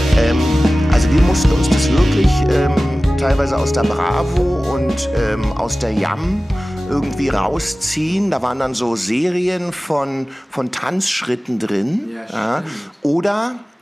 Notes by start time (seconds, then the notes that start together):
Already playing: D#3 C#4 D#4 F#4 A#4 D#5 F#5 C#6
0.11 D#2 D#3 F#3 C#4 F#4 A#4, kick, hi-hat pedal, open hi-hat
0.38 C#4 F#4 A#4, hi-hat pedal, open hi-hat
0.52 C#2
0.64 D#2 F#3 C#4 D#4 F#4 A#4, snare, hi-hat pedal, open hi-hat
0.91 C#2 C#4 F#4 A#4, kick, hi-hat pedal, open hi-hat
1.17 D#3 F#3 C#4 D#4 F#4 A#4, kick, hi-hat pedal, open hi-hat
1.44 B1 C#4 F#4 A#4, kick, hi-hat pedal, open hi-hat
1.70 C#2 F#3 C#4 D#4 F#4 A#4, snare, hi-hat pedal, open hi-hat
1.97 G#2 C#4 F#4 A#4, kick, hi-hat pedal, open hi-hat
2.23 C#2 C#3 F#4, kick, closed hi-hat
2.50 C#4, closed hi-hat
2.64 D#2
2.77 D#2 D#4, snare, closed hi-hat
3.04 E2 C#4 G#4, kick, closed hi-hat
3.30 G#4, kick, closed hi-hat
3.56 D#2 D#4, closed hi-hat
3.83 G#4, snare, closed hi-hat
4.10 B1 D#4, open hi-hat
4.36 C#2 C#3 C#5, kick, closed hi-hat
4.63 C#4, closed hi-hat
4.77 D#2
4.89 C#2 D#4, snare, closed hi-hat
5.17 B1 C#4, kick, closed hi-hat
5.43 G#4, kick, closed hi-hat
5.70 C#2 D#4, closed hi-hat
5.97 G#2 G#4, snare, closed hi-hat
6.23 E2 D#4, kick, open hi-hat
6.50 F#1 F#3 F#4, kick, closed hi-hat
6.77 C#4, closed hi-hat
6.90 G#1
7.03 G#1 D#4, snare, closed hi-hat
7.17 F4
7.29 A#1 C#4 A#4, kick, closed hi-hat
7.57 A#4, kick, closed hi-hat
7.84 G#1 D#4, closed hi-hat
7.96 F4
8.09 A#4, snare, closed hi-hat
8.36 F1 F4, closed hi-hat
8.63 F#1 F#3 C#5, kick, closed hi-hat
8.90 C#4, snare, closed hi-hat
9.04 G#1
9.17 F#1 F4, snare, closed hi-hat
9.44 F1 C#4, kick, closed hi-hat
9.70 A#4, kick, closed hi-hat
9.97 F#1 F4, kick, closed hi-hat
10.23 C#2 A#4, snare, closed hi-hat
10.50 A#1 F4, kick, closed hi-hat